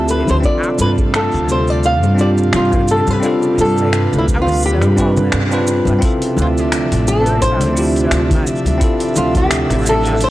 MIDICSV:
0, 0, Header, 1, 6, 480
1, 0, Start_track
1, 0, Tempo, 697674
1, 307, Time_signature, 4, 2, 24, 8
1, 7079, End_track
2, 0, Start_track
2, 0, Title_t, "Nylon-string guitar"
2, 0, Program_c, 0, 24
2, 73, Note_on_c, 0, 71, 85
2, 194, Note_off_c, 0, 71, 0
2, 211, Note_on_c, 0, 72, 88
2, 245, Note_off_c, 0, 72, 0
2, 313, Note_on_c, 0, 74, 97
2, 557, Note_off_c, 0, 74, 0
2, 560, Note_on_c, 0, 71, 97
2, 623, Note_off_c, 0, 71, 0
2, 796, Note_on_c, 0, 69, 89
2, 1015, Note_off_c, 0, 69, 0
2, 1044, Note_on_c, 0, 72, 97
2, 1169, Note_off_c, 0, 72, 0
2, 1169, Note_on_c, 0, 74, 101
2, 1274, Note_off_c, 0, 74, 0
2, 1277, Note_on_c, 0, 77, 109
2, 1495, Note_off_c, 0, 77, 0
2, 1518, Note_on_c, 0, 74, 102
2, 1582, Note_off_c, 0, 74, 0
2, 1762, Note_on_c, 0, 65, 91
2, 2001, Note_off_c, 0, 65, 0
2, 2003, Note_on_c, 0, 69, 86
2, 2136, Note_off_c, 0, 69, 0
2, 2136, Note_on_c, 0, 71, 97
2, 2481, Note_off_c, 0, 71, 0
2, 2484, Note_on_c, 0, 69, 99
2, 2876, Note_off_c, 0, 69, 0
2, 2879, Note_on_c, 0, 64, 80
2, 2920, Note_off_c, 0, 64, 0
2, 3039, Note_on_c, 0, 65, 84
2, 3197, Note_off_c, 0, 65, 0
2, 3203, Note_on_c, 0, 67, 85
2, 3888, Note_off_c, 0, 67, 0
2, 4415, Note_on_c, 0, 65, 83
2, 4449, Note_off_c, 0, 65, 0
2, 4537, Note_on_c, 0, 67, 90
2, 4872, Note_on_c, 0, 69, 92
2, 4886, Note_off_c, 0, 67, 0
2, 5093, Note_off_c, 0, 69, 0
2, 5105, Note_on_c, 0, 72, 108
2, 5799, Note_off_c, 0, 72, 0
2, 6311, Note_on_c, 0, 65, 81
2, 6433, Note_off_c, 0, 65, 0
2, 6446, Note_on_c, 0, 67, 95
2, 6800, Note_off_c, 0, 67, 0
2, 6806, Note_on_c, 0, 69, 97
2, 7020, Note_off_c, 0, 69, 0
2, 7044, Note_on_c, 0, 72, 104
2, 7079, Note_off_c, 0, 72, 0
2, 7079, End_track
3, 0, Start_track
3, 0, Title_t, "Tine electric piano"
3, 0, Program_c, 1, 4
3, 0, Control_c, 1, 64, 127
3, 0, Note_on_c, 1, 60, 75
3, 0, Note_on_c, 1, 64, 66
3, 0, Note_on_c, 1, 65, 71
3, 0, Note_on_c, 1, 67, 85
3, 268, Note_off_c, 1, 60, 0
3, 277, Note_off_c, 1, 64, 0
3, 278, Note_on_c, 1, 60, 85
3, 284, Note_off_c, 1, 65, 0
3, 292, Note_off_c, 1, 67, 0
3, 292, Note_on_c, 1, 62, 80
3, 308, Note_on_c, 1, 65, 78
3, 316, Control_c, 1, 64, 0
3, 322, Note_on_c, 1, 69, 89
3, 441, Control_c, 1, 64, 127
3, 1467, Note_off_c, 1, 60, 0
3, 1474, Note_off_c, 1, 62, 0
3, 1478, Note_on_c, 1, 60, 77
3, 1482, Note_off_c, 1, 65, 0
3, 1489, Note_off_c, 1, 69, 0
3, 1490, Note_on_c, 1, 62, 70
3, 1505, Note_on_c, 1, 65, 71
3, 1521, Note_on_c, 1, 67, 83
3, 2187, Note_off_c, 1, 60, 0
3, 2193, Note_off_c, 1, 62, 0
3, 2200, Note_off_c, 1, 65, 0
3, 2201, Note_on_c, 1, 60, 83
3, 2208, Note_off_c, 1, 67, 0
3, 2217, Note_on_c, 1, 62, 82
3, 2231, Note_on_c, 1, 65, 75
3, 2243, Note_on_c, 1, 69, 96
3, 3388, Note_off_c, 1, 60, 0
3, 3396, Note_off_c, 1, 62, 0
3, 3403, Note_off_c, 1, 65, 0
3, 3409, Note_off_c, 1, 69, 0
3, 3415, Note_on_c, 1, 60, 80
3, 3419, Note_on_c, 1, 62, 75
3, 3429, Note_on_c, 1, 65, 79
3, 3436, Note_on_c, 1, 71, 90
3, 3522, Note_off_c, 1, 60, 0
3, 3524, Note_off_c, 1, 62, 0
3, 3530, Note_off_c, 1, 65, 0
3, 3533, Note_off_c, 1, 71, 0
3, 3789, Note_on_c, 1, 60, 78
3, 3796, Note_on_c, 1, 62, 74
3, 3805, Note_on_c, 1, 65, 74
3, 3810, Note_on_c, 1, 71, 88
3, 4110, Note_off_c, 1, 60, 0
3, 4119, Note_off_c, 1, 62, 0
3, 4119, Note_on_c, 1, 60, 85
3, 4124, Note_off_c, 1, 65, 0
3, 4126, Note_off_c, 1, 71, 0
3, 4133, Note_on_c, 1, 64, 80
3, 4146, Note_on_c, 1, 65, 78
3, 4155, Control_c, 1, 64, 0
3, 4163, Note_on_c, 1, 69, 91
3, 4266, Control_c, 1, 64, 127
3, 5307, Note_off_c, 1, 60, 0
3, 5315, Note_off_c, 1, 64, 0
3, 5318, Note_on_c, 1, 60, 74
3, 5321, Note_off_c, 1, 65, 0
3, 5329, Note_off_c, 1, 69, 0
3, 5335, Note_on_c, 1, 64, 76
3, 5348, Note_on_c, 1, 65, 70
3, 5361, Note_on_c, 1, 67, 84
3, 6027, Note_off_c, 1, 60, 0
3, 6035, Note_off_c, 1, 64, 0
3, 6040, Note_on_c, 1, 60, 86
3, 6042, Note_off_c, 1, 65, 0
3, 6048, Note_off_c, 1, 67, 0
3, 6053, Note_on_c, 1, 64, 82
3, 6067, Note_on_c, 1, 65, 75
3, 6081, Note_on_c, 1, 69, 96
3, 7079, Note_off_c, 1, 60, 0
3, 7079, Note_off_c, 1, 64, 0
3, 7079, Note_off_c, 1, 65, 0
3, 7079, Note_off_c, 1, 69, 0
3, 7079, End_track
4, 0, Start_track
4, 0, Title_t, "Analog synth pad"
4, 0, Program_c, 2, 89
4, 0, Note_on_c, 2, 50, 82
4, 0, Note_on_c, 2, 53, 74
4, 0, Note_on_c, 2, 60, 73
4, 0, Note_on_c, 2, 76, 84
4, 275, Note_off_c, 2, 50, 0
4, 276, Note_off_c, 2, 60, 0
4, 276, Note_off_c, 2, 76, 0
4, 277, Note_off_c, 2, 53, 0
4, 294, Note_on_c, 2, 55, 74
4, 296, Note_on_c, 2, 57, 72
4, 298, Note_on_c, 2, 65, 87
4, 302, Note_on_c, 2, 48, 82
4, 2202, Note_off_c, 2, 57, 0
4, 2222, Note_on_c, 2, 71, 72
4, 4113, Note_off_c, 2, 55, 0
4, 4115, Note_off_c, 2, 65, 0
4, 4117, Note_off_c, 2, 48, 0
4, 4125, Note_off_c, 2, 71, 0
4, 4138, Note_on_c, 2, 53, 72
4, 4142, Note_on_c, 2, 62, 74
4, 4143, Note_on_c, 2, 76, 93
4, 4144, Note_on_c, 2, 48, 78
4, 7079, Note_off_c, 2, 48, 0
4, 7079, Note_off_c, 2, 53, 0
4, 7079, Note_off_c, 2, 62, 0
4, 7079, Note_off_c, 2, 76, 0
4, 7079, End_track
5, 0, Start_track
5, 0, Title_t, "Upright bass"
5, 0, Program_c, 3, 32
5, 0, Note_on_c, 3, 38, 99
5, 142, Note_off_c, 3, 38, 0
5, 203, Note_on_c, 3, 38, 97
5, 281, Note_off_c, 3, 38, 0
5, 548, Note_on_c, 3, 43, 92
5, 865, Note_off_c, 3, 43, 0
5, 922, Note_on_c, 3, 38, 104
5, 1398, Note_off_c, 3, 38, 0
5, 1398, Note_on_c, 3, 43, 94
5, 1701, Note_off_c, 3, 43, 0
5, 1744, Note_on_c, 3, 43, 91
5, 2063, Note_off_c, 3, 43, 0
5, 2115, Note_on_c, 3, 43, 92
5, 2196, Note_off_c, 3, 43, 0
5, 2462, Note_on_c, 3, 43, 100
5, 2782, Note_off_c, 3, 43, 0
5, 2840, Note_on_c, 3, 38, 103
5, 3316, Note_off_c, 3, 38, 0
5, 3316, Note_on_c, 3, 43, 90
5, 3620, Note_off_c, 3, 43, 0
5, 3668, Note_on_c, 3, 43, 88
5, 3984, Note_off_c, 3, 43, 0
5, 4037, Note_on_c, 3, 43, 91
5, 4117, Note_off_c, 3, 43, 0
5, 4386, Note_on_c, 3, 38, 96
5, 4703, Note_off_c, 3, 38, 0
5, 4759, Note_on_c, 3, 33, 105
5, 5234, Note_off_c, 3, 33, 0
5, 5234, Note_on_c, 3, 38, 93
5, 5539, Note_off_c, 3, 38, 0
5, 5580, Note_on_c, 3, 38, 98
5, 5901, Note_off_c, 3, 38, 0
5, 5953, Note_on_c, 3, 38, 89
5, 6035, Note_off_c, 3, 38, 0
5, 6299, Note_on_c, 3, 38, 98
5, 6620, Note_off_c, 3, 38, 0
5, 6672, Note_on_c, 3, 33, 111
5, 7079, Note_off_c, 3, 33, 0
5, 7079, End_track
6, 0, Start_track
6, 0, Title_t, "Drums"
6, 58, Note_on_c, 9, 69, 69
6, 126, Note_off_c, 9, 69, 0
6, 188, Note_on_c, 9, 63, 90
6, 195, Note_on_c, 9, 69, 33
6, 257, Note_off_c, 9, 63, 0
6, 264, Note_off_c, 9, 69, 0
6, 300, Note_on_c, 9, 69, 40
6, 304, Note_on_c, 9, 36, 113
6, 369, Note_off_c, 9, 69, 0
6, 372, Note_off_c, 9, 36, 0
6, 435, Note_on_c, 9, 69, 30
6, 504, Note_off_c, 9, 69, 0
6, 540, Note_on_c, 9, 63, 84
6, 540, Note_on_c, 9, 69, 71
6, 609, Note_off_c, 9, 63, 0
6, 609, Note_off_c, 9, 69, 0
6, 675, Note_on_c, 9, 36, 95
6, 675, Note_on_c, 9, 69, 28
6, 744, Note_off_c, 9, 36, 0
6, 744, Note_off_c, 9, 69, 0
6, 783, Note_on_c, 9, 26, 97
6, 786, Note_on_c, 9, 69, 41
6, 852, Note_off_c, 9, 26, 0
6, 855, Note_off_c, 9, 69, 0
6, 1017, Note_on_c, 9, 63, 63
6, 1024, Note_on_c, 9, 69, 75
6, 1086, Note_off_c, 9, 63, 0
6, 1093, Note_off_c, 9, 69, 0
6, 1153, Note_on_c, 9, 69, 30
6, 1222, Note_off_c, 9, 69, 0
6, 1263, Note_on_c, 9, 69, 39
6, 1331, Note_off_c, 9, 69, 0
6, 1397, Note_on_c, 9, 69, 29
6, 1400, Note_on_c, 9, 63, 89
6, 1466, Note_off_c, 9, 69, 0
6, 1469, Note_off_c, 9, 63, 0
6, 1502, Note_on_c, 9, 69, 68
6, 1571, Note_off_c, 9, 69, 0
6, 1636, Note_on_c, 9, 69, 28
6, 1704, Note_off_c, 9, 69, 0
6, 1739, Note_on_c, 9, 26, 92
6, 1742, Note_on_c, 9, 69, 41
6, 1745, Note_on_c, 9, 63, 61
6, 1808, Note_off_c, 9, 26, 0
6, 1811, Note_off_c, 9, 69, 0
6, 1814, Note_off_c, 9, 63, 0
6, 1874, Note_on_c, 9, 69, 28
6, 1876, Note_on_c, 9, 36, 96
6, 1943, Note_off_c, 9, 69, 0
6, 1945, Note_off_c, 9, 36, 0
6, 1981, Note_on_c, 9, 69, 73
6, 2050, Note_off_c, 9, 69, 0
6, 2113, Note_on_c, 9, 69, 31
6, 2116, Note_on_c, 9, 63, 88
6, 2182, Note_off_c, 9, 69, 0
6, 2185, Note_off_c, 9, 63, 0
6, 2220, Note_on_c, 9, 69, 41
6, 2289, Note_off_c, 9, 69, 0
6, 2355, Note_on_c, 9, 69, 29
6, 2424, Note_off_c, 9, 69, 0
6, 2466, Note_on_c, 9, 69, 77
6, 2470, Note_on_c, 9, 63, 90
6, 2535, Note_off_c, 9, 69, 0
6, 2538, Note_off_c, 9, 63, 0
6, 2599, Note_on_c, 9, 69, 30
6, 2668, Note_off_c, 9, 69, 0
6, 2703, Note_on_c, 9, 26, 98
6, 2706, Note_on_c, 9, 69, 43
6, 2772, Note_off_c, 9, 26, 0
6, 2775, Note_off_c, 9, 69, 0
6, 2842, Note_on_c, 9, 69, 29
6, 2911, Note_off_c, 9, 69, 0
6, 2944, Note_on_c, 9, 36, 99
6, 2945, Note_on_c, 9, 63, 55
6, 2948, Note_on_c, 9, 69, 74
6, 3013, Note_off_c, 9, 36, 0
6, 3014, Note_off_c, 9, 63, 0
6, 3016, Note_off_c, 9, 69, 0
6, 3076, Note_on_c, 9, 64, 89
6, 3083, Note_on_c, 9, 69, 33
6, 3145, Note_off_c, 9, 64, 0
6, 3151, Note_off_c, 9, 69, 0
6, 3184, Note_on_c, 9, 69, 40
6, 3253, Note_off_c, 9, 69, 0
6, 3313, Note_on_c, 9, 26, 31
6, 3313, Note_on_c, 9, 63, 80
6, 3316, Note_on_c, 9, 69, 31
6, 3382, Note_off_c, 9, 26, 0
6, 3382, Note_off_c, 9, 63, 0
6, 3385, Note_off_c, 9, 69, 0
6, 3424, Note_on_c, 9, 36, 51
6, 3424, Note_on_c, 9, 69, 71
6, 3493, Note_off_c, 9, 36, 0
6, 3493, Note_off_c, 9, 69, 0
6, 3555, Note_on_c, 9, 69, 28
6, 3559, Note_on_c, 9, 64, 90
6, 3560, Note_on_c, 9, 62, 65
6, 3624, Note_off_c, 9, 69, 0
6, 3628, Note_off_c, 9, 62, 0
6, 3628, Note_off_c, 9, 64, 0
6, 3661, Note_on_c, 9, 26, 98
6, 3664, Note_on_c, 9, 69, 40
6, 3668, Note_on_c, 9, 63, 66
6, 3729, Note_off_c, 9, 26, 0
6, 3733, Note_off_c, 9, 69, 0
6, 3736, Note_off_c, 9, 63, 0
6, 3796, Note_on_c, 9, 69, 30
6, 3864, Note_off_c, 9, 69, 0
6, 3902, Note_on_c, 9, 69, 71
6, 3971, Note_off_c, 9, 69, 0
6, 4027, Note_on_c, 9, 63, 94
6, 4039, Note_on_c, 9, 69, 32
6, 4096, Note_off_c, 9, 63, 0
6, 4108, Note_off_c, 9, 69, 0
6, 4142, Note_on_c, 9, 46, 68
6, 4144, Note_on_c, 9, 36, 117
6, 4145, Note_on_c, 9, 69, 43
6, 4210, Note_off_c, 9, 46, 0
6, 4213, Note_off_c, 9, 36, 0
6, 4214, Note_off_c, 9, 69, 0
6, 4278, Note_on_c, 9, 46, 48
6, 4347, Note_off_c, 9, 46, 0
6, 4379, Note_on_c, 9, 63, 89
6, 4382, Note_on_c, 9, 64, 77
6, 4389, Note_on_c, 9, 69, 83
6, 4448, Note_off_c, 9, 63, 0
6, 4450, Note_off_c, 9, 64, 0
6, 4458, Note_off_c, 9, 69, 0
6, 4525, Note_on_c, 9, 69, 31
6, 4594, Note_off_c, 9, 69, 0
6, 4624, Note_on_c, 9, 26, 104
6, 4624, Note_on_c, 9, 46, 73
6, 4627, Note_on_c, 9, 69, 44
6, 4693, Note_off_c, 9, 26, 0
6, 4693, Note_off_c, 9, 46, 0
6, 4696, Note_off_c, 9, 69, 0
6, 4760, Note_on_c, 9, 46, 47
6, 4764, Note_on_c, 9, 69, 30
6, 4829, Note_off_c, 9, 46, 0
6, 4833, Note_off_c, 9, 69, 0
6, 4864, Note_on_c, 9, 63, 57
6, 4868, Note_on_c, 9, 69, 80
6, 4932, Note_off_c, 9, 63, 0
6, 4937, Note_off_c, 9, 69, 0
6, 4995, Note_on_c, 9, 46, 31
6, 4999, Note_on_c, 9, 69, 32
6, 5064, Note_off_c, 9, 46, 0
6, 5068, Note_off_c, 9, 69, 0
6, 5103, Note_on_c, 9, 46, 71
6, 5105, Note_on_c, 9, 36, 67
6, 5107, Note_on_c, 9, 69, 43
6, 5172, Note_off_c, 9, 46, 0
6, 5173, Note_off_c, 9, 36, 0
6, 5176, Note_off_c, 9, 69, 0
6, 5233, Note_on_c, 9, 63, 107
6, 5234, Note_on_c, 9, 46, 45
6, 5237, Note_on_c, 9, 69, 31
6, 5301, Note_off_c, 9, 63, 0
6, 5303, Note_off_c, 9, 46, 0
6, 5306, Note_off_c, 9, 69, 0
6, 5345, Note_on_c, 9, 69, 78
6, 5413, Note_off_c, 9, 69, 0
6, 5479, Note_on_c, 9, 46, 29
6, 5482, Note_on_c, 9, 69, 33
6, 5547, Note_off_c, 9, 46, 0
6, 5551, Note_off_c, 9, 69, 0
6, 5581, Note_on_c, 9, 26, 104
6, 5581, Note_on_c, 9, 46, 72
6, 5583, Note_on_c, 9, 63, 65
6, 5585, Note_on_c, 9, 69, 44
6, 5650, Note_off_c, 9, 26, 0
6, 5650, Note_off_c, 9, 46, 0
6, 5652, Note_off_c, 9, 63, 0
6, 5653, Note_off_c, 9, 69, 0
6, 5715, Note_on_c, 9, 64, 77
6, 5716, Note_on_c, 9, 36, 103
6, 5717, Note_on_c, 9, 46, 47
6, 5720, Note_on_c, 9, 69, 30
6, 5784, Note_off_c, 9, 64, 0
6, 5785, Note_off_c, 9, 36, 0
6, 5786, Note_off_c, 9, 46, 0
6, 5789, Note_off_c, 9, 69, 0
6, 5825, Note_on_c, 9, 69, 81
6, 5894, Note_off_c, 9, 69, 0
6, 5958, Note_on_c, 9, 46, 36
6, 5962, Note_on_c, 9, 69, 35
6, 5964, Note_on_c, 9, 63, 102
6, 6027, Note_off_c, 9, 46, 0
6, 6030, Note_off_c, 9, 69, 0
6, 6033, Note_off_c, 9, 63, 0
6, 6061, Note_on_c, 9, 46, 65
6, 6062, Note_on_c, 9, 36, 119
6, 6065, Note_on_c, 9, 69, 48
6, 6130, Note_off_c, 9, 36, 0
6, 6130, Note_off_c, 9, 46, 0
6, 6134, Note_off_c, 9, 69, 0
6, 6194, Note_on_c, 9, 46, 46
6, 6263, Note_off_c, 9, 46, 0
6, 6302, Note_on_c, 9, 69, 85
6, 6303, Note_on_c, 9, 64, 80
6, 6312, Note_on_c, 9, 63, 96
6, 6371, Note_off_c, 9, 69, 0
6, 6372, Note_off_c, 9, 64, 0
6, 6381, Note_off_c, 9, 63, 0
6, 6432, Note_on_c, 9, 46, 31
6, 6434, Note_on_c, 9, 36, 98
6, 6435, Note_on_c, 9, 69, 30
6, 6501, Note_off_c, 9, 46, 0
6, 6502, Note_off_c, 9, 36, 0
6, 6504, Note_off_c, 9, 69, 0
6, 6541, Note_on_c, 9, 26, 102
6, 6541, Note_on_c, 9, 46, 70
6, 6544, Note_on_c, 9, 69, 44
6, 6609, Note_off_c, 9, 26, 0
6, 6609, Note_off_c, 9, 46, 0
6, 6613, Note_off_c, 9, 69, 0
6, 6677, Note_on_c, 9, 46, 46
6, 6681, Note_on_c, 9, 69, 33
6, 6746, Note_off_c, 9, 46, 0
6, 6750, Note_off_c, 9, 69, 0
6, 6784, Note_on_c, 9, 69, 83
6, 6785, Note_on_c, 9, 63, 63
6, 6853, Note_off_c, 9, 69, 0
6, 6854, Note_off_c, 9, 63, 0
6, 6917, Note_on_c, 9, 46, 32
6, 6921, Note_on_c, 9, 69, 36
6, 6986, Note_off_c, 9, 46, 0
6, 6989, Note_off_c, 9, 69, 0
6, 7021, Note_on_c, 9, 46, 64
6, 7025, Note_on_c, 9, 69, 44
6, 7079, Note_off_c, 9, 46, 0
6, 7079, Note_off_c, 9, 69, 0
6, 7079, End_track
0, 0, End_of_file